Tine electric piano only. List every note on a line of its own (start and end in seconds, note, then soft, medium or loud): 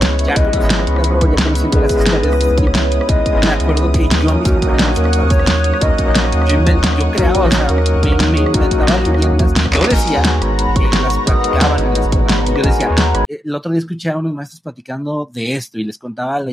0.00 0.35 G#3 loud
0.00 0.35 B3 medium
0.00 0.36 C#4 medium
0.00 0.36 E4 medium
0.00 0.37 B4 loud
0.00 0.35 D#5 loud
0.35 0.58 G#3 medium
0.35 0.59 B3 medium
0.35 0.60 C#4 medium
0.35 0.60 E4 medium
0.35 0.60 B4 loud
0.59 1.69 G#3 loud
0.59 1.70 B3 medium
0.59 1.70 C#4 medium
0.59 1.71 E4 medium
0.65 1.72 D#5 loud
1.71 1.94 G#3 medium
1.71 1.96 B3 medium
1.71 1.96 C#4 medium
1.71 1.96 E4 medium
1.71 1.97 B4 loud
1.96 3.05 G#3 loud
1.96 3.06 B3 medium
1.96 3.07 C#4 medium
1.96 3.07 E4 medium
2.01 3.08 D#5 loud
3.07 3.31 G#3 medium
3.07 3.32 B3 medium
3.07 3.33 C#4 medium
3.07 3.33 E4 medium
3.07 3.33 B4 loud
3.32 4.25 G#3 loud
3.32 4.26 B3 medium
3.32 4.26 C#4 medium
3.36 4.27 E4 medium
3.36 4.28 D#5 loud
4.27 4.43 F#3 medium
4.27 4.43 A#3 medium
4.27 4.43 C#4 medium
4.27 4.43 D#4 medium
4.27 4.44 A#4 medium
4.44 4.68 F#3 medium
4.44 4.69 A#3 medium
4.44 4.69 C#4 medium
4.44 4.69 D#4 medium
4.44 4.70 A#4 loud
4.69 5.78 F#3 loud
4.69 5.79 A#3 medium
4.69 5.80 C#4 medium
4.73 5.80 D#4 medium
4.73 5.81 D#5 loud
5.80 6.04 F#3 loud
5.80 6.05 A#3 medium
5.80 6.05 C#4 medium
5.80 6.06 D#4 medium
5.80 6.06 A#4 loud
6.05 7.15 F#3 loud
6.05 7.15 A#3 medium
6.05 7.16 C#4 medium
6.05 7.17 D#4 medium
6.10 7.17 D#5 loud
7.16 7.40 F#3 medium
7.16 7.41 A#3 medium
7.16 7.42 C#4 medium
7.16 7.42 D#4 medium
7.16 7.42 A#4 loud
7.41 8.51 F#3 loud
7.41 8.51 A#3 medium
7.41 8.52 C#4 medium
7.41 8.53 D#4 medium
7.46 8.53 D#5 loud
8.53 8.77 F#3 medium
8.53 8.78 A#3 medium
8.53 8.78 C#4 medium
8.53 8.78 D#4 medium
8.53 8.79 A#4 loud
8.78 9.71 F#3 loud
8.78 9.71 A#3 medium
8.78 9.72 C#4 medium
8.78 9.73 D#4 medium
8.83 9.73 D#5 loud
9.72 9.88 F#3 medium
9.72 9.88 A#3 medium
9.72 9.88 C#4 medium
9.72 9.89 D#4 medium
9.72 9.89 A#4 loud
9.89 10.13 G#3 medium
9.89 10.14 B3 medium
9.89 10.15 D#4 medium
9.89 10.15 F#4 medium
9.89 10.15 A#4 loud
10.14 11.24 G#3 loud
10.14 11.24 B3 medium
10.14 11.25 D#4 medium
10.14 11.26 F#4 medium
10.19 11.26 C#5 loud
11.26 11.49 G#3 medium
11.26 11.51 B3 medium
11.26 11.51 D#4 medium
11.26 11.51 F#4 medium
11.26 11.52 A#4 loud
11.50 12.60 G#3 loud
11.50 12.61 B3 medium
11.50 12.61 D#4 medium
11.50 12.62 F#4 medium
11.56 12.63 C#5 loud
12.62 12.86 G#3 medium
12.62 12.87 B3 medium
12.62 12.87 D#4 medium
12.62 12.88 F#4 medium
12.62 12.88 A#4 loud
12.87 13.25 G#3 loud
12.87 13.25 B3 medium
12.87 13.25 D#4 medium
12.87 13.25 F#4 medium
12.92 13.25 C#5 loud